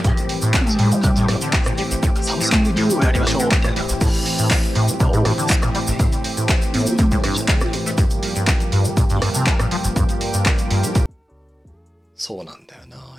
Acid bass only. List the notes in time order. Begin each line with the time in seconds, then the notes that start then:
0.04 A2
0.42 A2
0.54 A3
0.79 A2
0.92 G3
1.04 C3
1.17 A2
1.28 A2
1.41 D3
1.53 A3
1.66 A#2
1.78 G3
1.91 A1
2.03 A2
2.40 A2
2.52 A3
2.77 A2
2.90 G3
3.02 C3
3.15 A2
3.27 A2
3.39 D3
3.51 A3
3.64 A#2
3.76 G3
3.89 A1
4.01 A2
4.39 A2
4.51 A3
4.76 A2
4.89 G3
5.00 C3
5.13 A2
5.25 A2
5.38 D3
5.50 A3
5.63 A#2
5.75 G3
5.88 A1
5.99 A2
6.37 A2
6.49 A3
6.74 A2
6.87 G3
6.99 C3
7.12 A2
7.24 G2
7.36 A2
7.48 A3
7.61 E3
7.73 A2
7.86 A3
7.98 G2
8.36 G2
8.47 G3
8.72 G2
8.85 F3
8.97 A#2
9.10 G2
9.22 G2
9.35 C3
9.47 G3
9.60 A2
9.71 F3
9.84 G1
9.96 G2
10.34 G2
10.46 G3
10.71 G2
10.84 F3
10.95 A#2